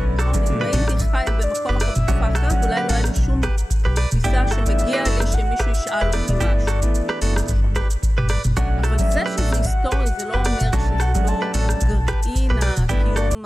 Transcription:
Already playing: B1 D3 F#3 A3 C#4 B4
0.19 F#4 A4 D5, cross-stick, shaker
0.34 C#3 D3 F#3 A3, kick, shaker
0.46 shaker
0.61 G4 B4
0.73 A1 D3 F#3 A3 C#4 F#4 A4, open hi-hat, shaker
0.88 cross-stick, shaker
0.99 E5, kick, shaker
1.27 G4 B4, kick, cross-stick, shaker
1.42 D5, shaker
1.55 shaker
1.69 F#1 G4 B4
1.80 B4 D5 E5, cross-stick, open hi-hat, shaker
1.95 F#1, mid tom, shaker
2.08 B1 D3 F#3 A3 C#4 D4 F#4, kick, shaker
2.35 F#4 A4 F#5, cross-stick, shaker
2.50 D3 F#3 A3 C#4, kick, shaker
2.63 shaker
2.77 G4 B4
2.89 A1 D3 F#3 A3 C#4 F#4 A4, open hi-hat, shaker
3.04 cross-stick, shaker
3.16 B1, kick, shaker
3.43 G4 B4, kick, cross-stick, shaker
3.58 shaker
3.70 kick, shaker
3.85 B1 G4 B4
3.96 B4 D5, cross-stick, open hi-hat, shaker
4.11 D1, mid tom, shaker
4.24 G1 E3 A3 B3 D4 E4 G4 G5, kick, shaker
4.51 F#4 A4 E5, cross-stick, shaker
4.66 E3 A3 B3 D4, kick, shaker
4.79 shaker
4.93 G4 B4
5.05 F#1 E3 A3 B3 D4 F#4 A4, open hi-hat, shaker
5.20 cross-stick, shaker
5.32 F#5, kick, shaker
5.59 G4 B4 E5, kick, cross-stick, shaker
5.74 shaker
5.87 shaker
6.01 E1 G4 B4
6.13 E3 A3 B3 D4 B4 D5, cross-stick, open hi-hat, shaker
6.28 D1 D5, mid tom, shaker
6.40 G1 E3 A3 B3 D4 E4 G4, kick, shaker
6.67 F#4 A4, cross-stick, shaker
6.82 E3 A3 B3 D4, kick, shaker
6.95 shaker
7.09 G4 B4, cross-stick
7.21 F#1 E3 A3 B3 D4 F#4 A4, open hi-hat, shaker
7.36 cross-stick, shaker
7.48 G1, kick, shaker
7.76 G4 B4, kick, cross-stick, shaker
7.90 shaker
8.03 kick, shaker
8.18 G1 G4 B4, mid tom
8.29 B4 D5, cross-stick, open hi-hat, shaker
8.44 F#1, mid tom, shaker
8.57 B1 F#3 A3 C#4 D4 F#4 F#5, kick, shaker
8.83 F#4 A4 E5, cross-stick, shaker
8.98 F#3 A3 C#4 D4, kick, shaker
9.11 shaker
9.26 G4 B4
9.38 A1 F#3 A3 C#4 D4 F#4 A4, open hi-hat, shaker
9.52 cross-stick, shaker
9.64 F#5, kick, shaker
9.92 G4 B4 F#5, kick, cross-stick, shaker
10.06 shaker
10.19 shaker
10.34 F#1 G4 B4
10.45 B4 D5, cross-stick, open hi-hat, shaker
10.60 F#1, mid tom, shaker
10.73 B1 F#3 A3 C#4 D4 F#4 A5, kick, shaker
11.00 F#4 A4 F#5, cross-stick, shaker
11.15 F#3 A3 C#4 D4, kick, shaker
11.27 A5, shaker
11.42 G4 B4
11.54 A1 F#3 A3 C#4 D4 F#4 A4, open hi-hat, shaker
11.69 cross-stick, shaker
11.81 B1, kick, shaker
12.08 G4 B4, kick, cross-stick, shaker
12.23 shaker
12.35 kick, shaker
12.50 B1 G4 B4
12.61 B4 D5, cross-stick, open hi-hat, shaker
12.77 D1, mid tom, shaker
12.89 G1 E3 A3 B3 D4 E4 G4 B4, kick, shaker
13.16 F#4 A4 D5, cross-stick, shaker
13.31 E3 A3 B3 D4, kick, shaker

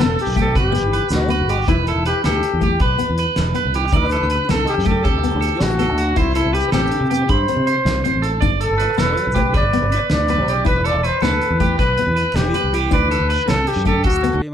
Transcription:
0.00 E1 B3 A4
0.19 G4, closed hi-hat
0.27 B1
0.36 A3 G4, kick, snare, closed hi-hat
0.41 A4
0.55 G1 G4 B4, kick, closed hi-hat
0.72 B3, closed hi-hat
0.82 G1
0.93 B4, closed hi-hat
1.10 D2 F#4, snare, closed hi-hat
1.28 B3 B4, closed hi-hat
1.39 G1
1.49 G4, closed hi-hat
1.68 E1 E4 B4, kick, closed hi-hat
1.87 E4 A4, closed hi-hat
1.96 E1
2.06 G4 B4, closed hi-hat
2.24 D2 B3 G4 A4, snare, closed hi-hat
2.43 closed hi-hat
2.53 E2
2.61 A3 G4, kick, closed hi-hat
2.80 B1 B4, kick, closed hi-hat
2.98 B3, closed hi-hat
3.09 E2
3.18 B4, closed hi-hat
3.36 E1, snare, closed hi-hat
3.54 B3 B4, closed hi-hat
3.65 C2
3.74 G4, closed hi-hat
3.92 D2 D4 B4 D5, kick, closed hi-hat
4.11 A4, closed hi-hat
4.22 D2
4.30 B4, closed hi-hat
4.49 C2 B3 A4, snare, closed hi-hat
4.67 G4, closed hi-hat
4.78 F#2
4.85 A3 G4 A4, kick, snare, closed hi-hat
5.04 D2 G4 A4, kick, closed hi-hat
5.23 B3, closed hi-hat
5.35 D2
5.41 A4, closed hi-hat
5.61 A1 F#4, snare, closed hi-hat
5.79 B3 A4, closed hi-hat
5.89 D2
5.98 F#4, closed hi-hat
6.16 C2 E4 C5, kick, closed hi-hat
6.35 E4 A4, closed hi-hat
6.45 C2
6.53 G4 B4, closed hi-hat
6.72 A1 C4 G4 A4, snare, closed hi-hat
6.91 closed hi-hat
7.01 C3
7.10 B3 G4, closed hi-hat
7.29 G2 C5 B5, kick, closed hi-hat
7.48 C4, closed hi-hat
7.56 C3
7.67 C5, closed hi-hat
7.85 C2, snare, closed hi-hat
8.04 C4 C5, closed hi-hat
8.13 A1
8.22 A4, closed hi-hat
8.41 G1 D4 D5, kick, closed hi-hat
8.60 A4, closed hi-hat
8.69 G1
8.78 B4, closed hi-hat
8.98 E1 B3 A4 B4, snare, closed hi-hat
9.17 closed hi-hat
9.27 B1
9.34 A3 G4, kick, closed hi-hat
9.54 G1 B4 D5, kick, closed hi-hat
9.73 B3, closed hi-hat
9.82 G1
9.92 B4, closed hi-hat
10.10 D2 D5, snare, closed hi-hat
10.28 B3 B4, closed hi-hat
10.38 B1
10.48 G4, closed hi-hat
10.65 E1 E4 B4, kick, closed hi-hat
10.84 A4 D5, closed hi-hat
10.94 E1
11.03 B4 C5, closed hi-hat
11.22 D2 B3 A4 B4, snare, closed hi-hat
11.42 closed hi-hat
11.50 E2
11.60 A3 G4, kick, closed hi-hat
11.79 B1 B4, kick, closed hi-hat
11.97 B3, closed hi-hat
12.07 E2
12.16 B4, closed hi-hat
12.34 E1 G4, snare, closed hi-hat
12.54 B3 B4, closed hi-hat
12.64 C2
12.74 G4, closed hi-hat
12.91 D2 D4 B4 D5, kick, closed hi-hat
13.11 A4, closed hi-hat
13.20 D2
13.30 B4, closed hi-hat
13.48 C2 B3 A4, snare, closed hi-hat
13.67 G4, closed hi-hat
13.76 F#2
13.85 A3 G4 A4, kick, closed hi-hat
14.04 D2 F#4 A4, kick, closed hi-hat
14.24 B3, closed hi-hat
14.34 D2

